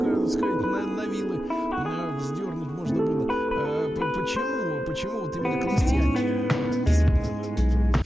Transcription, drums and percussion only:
0, 0, Header, 1, 2, 480
1, 0, Start_track
1, 0, Tempo, 714286
1, 43, Time_signature, 4, 2, 24, 8
1, 5391, End_track
2, 0, Start_track
2, 0, Title_t, "Drums"
2, 3884, Note_on_c, 9, 36, 108
2, 3889, Note_on_c, 9, 82, 69
2, 3951, Note_off_c, 9, 36, 0
2, 3956, Note_off_c, 9, 82, 0
2, 4041, Note_on_c, 9, 82, 43
2, 4108, Note_off_c, 9, 82, 0
2, 4141, Note_on_c, 9, 42, 60
2, 4141, Note_on_c, 9, 82, 50
2, 4209, Note_off_c, 9, 42, 0
2, 4209, Note_off_c, 9, 82, 0
2, 4367, Note_on_c, 9, 26, 88
2, 4373, Note_on_c, 9, 38, 117
2, 4375, Note_on_c, 9, 82, 69
2, 4434, Note_off_c, 9, 26, 0
2, 4440, Note_off_c, 9, 38, 0
2, 4442, Note_off_c, 9, 82, 0
2, 4516, Note_on_c, 9, 82, 54
2, 4583, Note_off_c, 9, 82, 0
2, 4616, Note_on_c, 9, 42, 59
2, 4616, Note_on_c, 9, 82, 44
2, 4684, Note_off_c, 9, 42, 0
2, 4684, Note_off_c, 9, 82, 0
2, 4756, Note_on_c, 9, 36, 93
2, 4823, Note_off_c, 9, 36, 0
2, 4862, Note_on_c, 9, 82, 64
2, 4929, Note_off_c, 9, 82, 0
2, 4993, Note_on_c, 9, 82, 48
2, 5060, Note_off_c, 9, 82, 0
2, 5088, Note_on_c, 9, 42, 55
2, 5088, Note_on_c, 9, 82, 42
2, 5155, Note_off_c, 9, 42, 0
2, 5155, Note_off_c, 9, 82, 0
2, 5334, Note_on_c, 9, 82, 79
2, 5336, Note_on_c, 9, 26, 91
2, 5342, Note_on_c, 9, 38, 114
2, 5391, Note_off_c, 9, 26, 0
2, 5391, Note_off_c, 9, 38, 0
2, 5391, Note_off_c, 9, 82, 0
2, 5391, End_track
0, 0, End_of_file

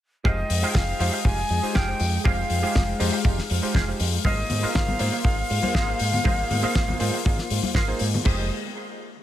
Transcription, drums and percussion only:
0, 0, Header, 1, 2, 480
1, 0, Start_track
1, 0, Key_signature, -4, "minor"
1, 0, Tempo, 500000
1, 242, Time_signature, 4, 2, 24, 8
1, 8856, End_track
2, 0, Start_track
2, 0, Title_t, "Drums"
2, 240, Note_on_c, 9, 36, 107
2, 336, Note_off_c, 9, 36, 0
2, 479, Note_on_c, 9, 46, 116
2, 575, Note_off_c, 9, 46, 0
2, 718, Note_on_c, 9, 36, 113
2, 719, Note_on_c, 9, 38, 125
2, 814, Note_off_c, 9, 36, 0
2, 815, Note_off_c, 9, 38, 0
2, 962, Note_on_c, 9, 46, 102
2, 1058, Note_off_c, 9, 46, 0
2, 1199, Note_on_c, 9, 36, 113
2, 1295, Note_off_c, 9, 36, 0
2, 1326, Note_on_c, 9, 46, 77
2, 1422, Note_off_c, 9, 46, 0
2, 1429, Note_on_c, 9, 46, 99
2, 1525, Note_off_c, 9, 46, 0
2, 1682, Note_on_c, 9, 38, 124
2, 1687, Note_on_c, 9, 36, 105
2, 1778, Note_off_c, 9, 38, 0
2, 1783, Note_off_c, 9, 36, 0
2, 1917, Note_on_c, 9, 46, 104
2, 2013, Note_off_c, 9, 46, 0
2, 2164, Note_on_c, 9, 36, 122
2, 2260, Note_off_c, 9, 36, 0
2, 2397, Note_on_c, 9, 46, 105
2, 2493, Note_off_c, 9, 46, 0
2, 2644, Note_on_c, 9, 38, 127
2, 2648, Note_on_c, 9, 36, 116
2, 2740, Note_off_c, 9, 38, 0
2, 2744, Note_off_c, 9, 36, 0
2, 2882, Note_on_c, 9, 46, 120
2, 2978, Note_off_c, 9, 46, 0
2, 3118, Note_on_c, 9, 36, 127
2, 3214, Note_off_c, 9, 36, 0
2, 3249, Note_on_c, 9, 38, 38
2, 3345, Note_off_c, 9, 38, 0
2, 3357, Note_on_c, 9, 46, 118
2, 3453, Note_off_c, 9, 46, 0
2, 3597, Note_on_c, 9, 36, 117
2, 3611, Note_on_c, 9, 38, 119
2, 3693, Note_off_c, 9, 36, 0
2, 3707, Note_off_c, 9, 38, 0
2, 3837, Note_on_c, 9, 46, 127
2, 3933, Note_off_c, 9, 46, 0
2, 4077, Note_on_c, 9, 36, 118
2, 4079, Note_on_c, 9, 63, 93
2, 4173, Note_off_c, 9, 36, 0
2, 4175, Note_off_c, 9, 63, 0
2, 4317, Note_on_c, 9, 64, 77
2, 4318, Note_on_c, 9, 46, 116
2, 4413, Note_off_c, 9, 64, 0
2, 4414, Note_off_c, 9, 46, 0
2, 4561, Note_on_c, 9, 38, 127
2, 4565, Note_on_c, 9, 36, 112
2, 4657, Note_off_c, 9, 38, 0
2, 4661, Note_off_c, 9, 36, 0
2, 4684, Note_on_c, 9, 63, 67
2, 4690, Note_on_c, 9, 64, 83
2, 4780, Note_off_c, 9, 63, 0
2, 4786, Note_off_c, 9, 64, 0
2, 4793, Note_on_c, 9, 46, 117
2, 4889, Note_off_c, 9, 46, 0
2, 5037, Note_on_c, 9, 36, 121
2, 5133, Note_off_c, 9, 36, 0
2, 5163, Note_on_c, 9, 46, 79
2, 5259, Note_off_c, 9, 46, 0
2, 5280, Note_on_c, 9, 46, 110
2, 5376, Note_off_c, 9, 46, 0
2, 5402, Note_on_c, 9, 63, 92
2, 5498, Note_off_c, 9, 63, 0
2, 5518, Note_on_c, 9, 36, 113
2, 5523, Note_on_c, 9, 38, 125
2, 5614, Note_off_c, 9, 36, 0
2, 5619, Note_off_c, 9, 38, 0
2, 5754, Note_on_c, 9, 46, 127
2, 5850, Note_off_c, 9, 46, 0
2, 5883, Note_on_c, 9, 64, 95
2, 5979, Note_off_c, 9, 64, 0
2, 6001, Note_on_c, 9, 36, 112
2, 6004, Note_on_c, 9, 63, 96
2, 6097, Note_off_c, 9, 36, 0
2, 6100, Note_off_c, 9, 63, 0
2, 6245, Note_on_c, 9, 46, 107
2, 6248, Note_on_c, 9, 64, 82
2, 6341, Note_off_c, 9, 46, 0
2, 6344, Note_off_c, 9, 64, 0
2, 6484, Note_on_c, 9, 36, 110
2, 6484, Note_on_c, 9, 38, 122
2, 6580, Note_off_c, 9, 36, 0
2, 6580, Note_off_c, 9, 38, 0
2, 6606, Note_on_c, 9, 63, 76
2, 6607, Note_on_c, 9, 64, 86
2, 6702, Note_off_c, 9, 63, 0
2, 6703, Note_off_c, 9, 64, 0
2, 6720, Note_on_c, 9, 46, 115
2, 6816, Note_off_c, 9, 46, 0
2, 6969, Note_on_c, 9, 36, 125
2, 7065, Note_off_c, 9, 36, 0
2, 7090, Note_on_c, 9, 38, 38
2, 7186, Note_off_c, 9, 38, 0
2, 7203, Note_on_c, 9, 46, 115
2, 7299, Note_off_c, 9, 46, 0
2, 7323, Note_on_c, 9, 63, 94
2, 7419, Note_off_c, 9, 63, 0
2, 7437, Note_on_c, 9, 36, 101
2, 7439, Note_on_c, 9, 38, 107
2, 7533, Note_off_c, 9, 36, 0
2, 7535, Note_off_c, 9, 38, 0
2, 7673, Note_on_c, 9, 46, 117
2, 7769, Note_off_c, 9, 46, 0
2, 7815, Note_on_c, 9, 64, 97
2, 7911, Note_off_c, 9, 64, 0
2, 7920, Note_on_c, 9, 49, 81
2, 7928, Note_on_c, 9, 36, 107
2, 8016, Note_off_c, 9, 49, 0
2, 8024, Note_off_c, 9, 36, 0
2, 8856, End_track
0, 0, End_of_file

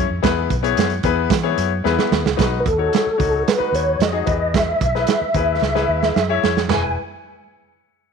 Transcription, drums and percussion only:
0, 0, Header, 1, 2, 480
1, 0, Start_track
1, 0, Key_signature, 4, "major"
1, 0, Tempo, 538600
1, 214, Time_signature, 4, 2, 24, 8
1, 7241, End_track
2, 0, Start_track
2, 0, Title_t, "Drums"
2, 212, Note_on_c, 9, 36, 103
2, 212, Note_on_c, 9, 42, 87
2, 221, Note_on_c, 9, 38, 111
2, 301, Note_off_c, 9, 36, 0
2, 301, Note_off_c, 9, 42, 0
2, 310, Note_off_c, 9, 38, 0
2, 449, Note_on_c, 9, 36, 88
2, 449, Note_on_c, 9, 42, 80
2, 538, Note_off_c, 9, 36, 0
2, 538, Note_off_c, 9, 42, 0
2, 572, Note_on_c, 9, 42, 63
2, 661, Note_off_c, 9, 42, 0
2, 688, Note_on_c, 9, 42, 104
2, 703, Note_on_c, 9, 38, 119
2, 777, Note_off_c, 9, 42, 0
2, 792, Note_off_c, 9, 38, 0
2, 800, Note_on_c, 9, 42, 56
2, 889, Note_off_c, 9, 42, 0
2, 920, Note_on_c, 9, 42, 78
2, 925, Note_on_c, 9, 36, 84
2, 1009, Note_off_c, 9, 42, 0
2, 1014, Note_off_c, 9, 36, 0
2, 1160, Note_on_c, 9, 36, 108
2, 1167, Note_on_c, 9, 42, 89
2, 1170, Note_on_c, 9, 38, 125
2, 1250, Note_off_c, 9, 36, 0
2, 1256, Note_off_c, 9, 42, 0
2, 1259, Note_off_c, 9, 38, 0
2, 1405, Note_on_c, 9, 42, 94
2, 1494, Note_off_c, 9, 42, 0
2, 1653, Note_on_c, 9, 38, 56
2, 1742, Note_off_c, 9, 38, 0
2, 1770, Note_on_c, 9, 38, 83
2, 1860, Note_off_c, 9, 38, 0
2, 1892, Note_on_c, 9, 38, 116
2, 1981, Note_off_c, 9, 38, 0
2, 2014, Note_on_c, 9, 38, 104
2, 2103, Note_off_c, 9, 38, 0
2, 2129, Note_on_c, 9, 36, 107
2, 2131, Note_on_c, 9, 42, 86
2, 2140, Note_on_c, 9, 38, 104
2, 2218, Note_off_c, 9, 36, 0
2, 2221, Note_off_c, 9, 42, 0
2, 2229, Note_off_c, 9, 38, 0
2, 2369, Note_on_c, 9, 36, 100
2, 2372, Note_on_c, 9, 42, 78
2, 2458, Note_off_c, 9, 36, 0
2, 2461, Note_off_c, 9, 42, 0
2, 2611, Note_on_c, 9, 42, 87
2, 2626, Note_on_c, 9, 38, 119
2, 2700, Note_off_c, 9, 42, 0
2, 2715, Note_off_c, 9, 38, 0
2, 2851, Note_on_c, 9, 36, 91
2, 2851, Note_on_c, 9, 42, 73
2, 2940, Note_off_c, 9, 36, 0
2, 2940, Note_off_c, 9, 42, 0
2, 3099, Note_on_c, 9, 42, 88
2, 3102, Note_on_c, 9, 38, 103
2, 3188, Note_off_c, 9, 42, 0
2, 3191, Note_off_c, 9, 38, 0
2, 3338, Note_on_c, 9, 42, 94
2, 3427, Note_off_c, 9, 42, 0
2, 3568, Note_on_c, 9, 42, 81
2, 3579, Note_on_c, 9, 38, 113
2, 3657, Note_off_c, 9, 42, 0
2, 3668, Note_off_c, 9, 38, 0
2, 3802, Note_on_c, 9, 42, 71
2, 3808, Note_on_c, 9, 36, 115
2, 3892, Note_off_c, 9, 42, 0
2, 3897, Note_off_c, 9, 36, 0
2, 4049, Note_on_c, 9, 36, 109
2, 4050, Note_on_c, 9, 42, 89
2, 4058, Note_on_c, 9, 38, 96
2, 4138, Note_off_c, 9, 36, 0
2, 4139, Note_off_c, 9, 42, 0
2, 4148, Note_off_c, 9, 38, 0
2, 4287, Note_on_c, 9, 36, 96
2, 4287, Note_on_c, 9, 42, 77
2, 4376, Note_off_c, 9, 42, 0
2, 4377, Note_off_c, 9, 36, 0
2, 4413, Note_on_c, 9, 38, 39
2, 4502, Note_off_c, 9, 38, 0
2, 4516, Note_on_c, 9, 42, 90
2, 4532, Note_on_c, 9, 38, 112
2, 4606, Note_off_c, 9, 42, 0
2, 4621, Note_off_c, 9, 38, 0
2, 4761, Note_on_c, 9, 42, 74
2, 4764, Note_on_c, 9, 36, 81
2, 4850, Note_off_c, 9, 42, 0
2, 4853, Note_off_c, 9, 36, 0
2, 5012, Note_on_c, 9, 38, 64
2, 5101, Note_off_c, 9, 38, 0
2, 5130, Note_on_c, 9, 38, 53
2, 5219, Note_off_c, 9, 38, 0
2, 5371, Note_on_c, 9, 38, 63
2, 5460, Note_off_c, 9, 38, 0
2, 5492, Note_on_c, 9, 38, 89
2, 5581, Note_off_c, 9, 38, 0
2, 5736, Note_on_c, 9, 38, 98
2, 5825, Note_off_c, 9, 38, 0
2, 5856, Note_on_c, 9, 38, 87
2, 5945, Note_off_c, 9, 38, 0
2, 5965, Note_on_c, 9, 43, 90
2, 5965, Note_on_c, 9, 52, 83
2, 5974, Note_on_c, 9, 38, 93
2, 6054, Note_off_c, 9, 43, 0
2, 6054, Note_off_c, 9, 52, 0
2, 6063, Note_off_c, 9, 38, 0
2, 7241, End_track
0, 0, End_of_file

